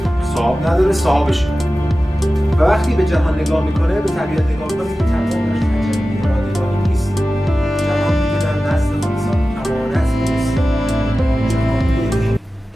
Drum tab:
HH |-x-x-x-x|-x-x-x-x|-x-x-x-x|-x-x-x-x|
BD |o-o-o-o-|o-o-o-o-|o-o-o-o-|o-o-o-o-|

HH |-x-x-x-x|
BD |o-o-o-o-|